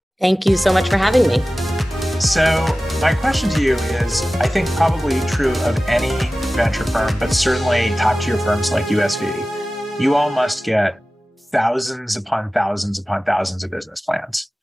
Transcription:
0.47 C3 F3 G#3 F4 G#4 C5, kick, closed hi-hat
0.58 F2, closed hi-hat
0.69 F2, open hi-hat, ride
0.80 F2 F4 C#5, closed hi-hat
0.91 kick, clap, closed hi-hat
1.02 F2 G4 A#4, closed hi-hat
1.14 F2, open hi-hat, ride
1.24 G2 G4 A#4, closed hi-hat
1.36 kick, closed hi-hat
1.47 F2, closed hi-hat
1.58 F2 F4 G#4, open hi-hat, ride
1.69 F2, closed hi-hat
1.80 kick, clap, closed hi-hat
1.91 F2 D#4 G4, closed hi-hat
2.02 F2, open hi-hat, ride
2.13 F2, closed hi-hat
2.24 A#2 D#3 G3 D#4 G4 D#5, kick, closed hi-hat
2.35 D#2, closed hi-hat
2.46 D#2, open hi-hat, ride
2.57 D#2 C#5 F5, closed hi-hat
2.68 kick, clap, closed hi-hat
2.79 D#2 A#4 C#5, closed hi-hat
2.90 D#2, clap, open hi-hat, ride
3.01 F2 A#4 C#5, closed hi-hat
3.12 kick, closed hi-hat
3.23 D#2, open hi-hat
3.34 D#2 D#4 C5, kick, open hi-hat, ride
3.45 D#2, closed hi-hat
3.56 kick, clap, closed hi-hat
3.67 D#2 G4 A#4, closed hi-hat
3.78 D#2, open hi-hat, ride
3.89 D#2, closed hi-hat
4.00 C3 F3 G#3 F4 G#4 C5, kick, closed hi-hat
4.11 F2 A#4, closed hi-hat
4.22 F2 F4, open hi-hat, ride
4.33 F2 F3 F4 C#5, closed hi-hat
4.44 C5, kick, clap, closed hi-hat
4.55 F2 F4 G4 A#4, closed hi-hat
4.66 F2 F4, open hi-hat, ride
4.77 G2 G4 A#4, closed hi-hat
4.88 F4, kick, closed hi-hat
4.99 F2 A#4, closed hi-hat
5.10 F2 F4 G#4, open hi-hat, ride
5.22 F2 F3, closed hi-hat
5.33 C5, kick, clap, closed hi-hat
5.44 F2 D#4 F4 G4, closed hi-hat
5.55 F2 F4, open hi-hat, ride
5.66 F2 A#4, closed hi-hat
5.77 C3 D#3 G3 C4 D#4 G4 C5 D#5, kick, closed hi-hat
5.88 C2 F4, closed hi-hat
5.99 C2 C4, open hi-hat, ride
6.10 C2 C3 C5 F5, closed hi-hat
6.21 G4, kick, clap, closed hi-hat
6.32 C2 C4 A#4 C#5, closed hi-hat
6.43 C2 C4, clap, open hi-hat, ride
6.54 C#2 D#4 F4 C5, closed hi-hat
6.65 C4, kick, closed hi-hat
6.76 C2 F4, open hi-hat
6.87 C2 C4 D#4 G4, kick, open hi-hat, ride
6.98 C2 C5, closed hi-hat
7.09 kick, clap, closed hi-hat
7.20 C2 C3 D#4 G4, closed hi-hat
7.31 F2 C3 F3 G#3 F4 G#4, kick, crash

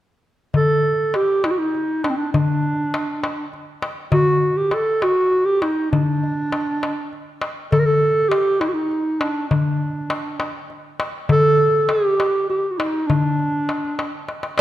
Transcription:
0.54 A4, darbuka dum
1.14 G4, darbuka tek
1.44 D#4, darbuka tek
1.51 F#4
1.58 D#4
1.75 darbuka ka
2.04 D4, darbuka tek
2.10 C4
2.17 D4
2.32 D4, darbuka dum
2.94 darbuka tek
3.24 darbuka tek
3.53 darbuka ka
3.82 darbuka tek
4.12 F#4, darbuka dum
4.57 G4
4.71 A4, darbuka tek
5.02 F#4, darbuka tek
5.32 darbuka ka
5.46 G4
5.62 D#4, darbuka tek
5.91 D4, darbuka dum
6.24 darbuka ka
6.52 darbuka tek
6.67 darbuka ka
6.83 darbuka tek
7.13 darbuka ka
7.42 darbuka tek
7.72 A4, darbuka dum
7.80 A#4
7.86 A4
8.29 G4, darbuka tek
8.61 D#4, darbuka tek
8.68 F#4
8.74 D#4
8.91 darbuka ka
9.20 D4, darbuka tek
9.49 D4, darbuka dum
10.10 darbuka tek
10.40 darbuka tek
10.70 darbuka ka
11.00 darbuka tek
11.29 A4, darbuka dum
11.89 G4, darbuka tek
12.20 darbuka tek
12.50 G4, darbuka ka
12.71 F#4
12.78 D#4, darbuka tek
13.07 D4, darbuka dum
13.39 darbuka ka
13.69 darbuka tek
13.85 darbuka ka
13.99 darbuka tek
14.29 darbuka tek
14.43 darbuka ka

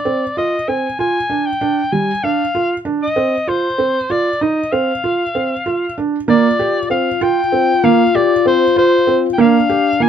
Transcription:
Already playing: D5
0.05 C4
0.37 F4 D#5
0.68 C4 G#5
0.99 F4 G#5
1.30 D4
1.46 G5
1.61 D4
1.92 G3 G#5
2.24 D4 F5
2.55 F4
2.85 D4
3.02 D#5
3.16 C4
3.47 F4 C5
3.78 C4
4.10 F4 D5
4.41 D#4 D#5
4.72 C4 F5
5.04 F4
5.35 C4
5.66 F4
5.98 D4
6.28 A#3 F4 D5
6.59 G4
6.90 C4 F5
7.21 F4 G5
7.52 C4
7.84 A#3 F5
8.15 G4 D5
8.46 C4 C5
8.76 F4 C5
9.07 C4
9.34 G5
9.38 A#3 D4 F5
9.69 G4
10.00 A#3 F4 G#5

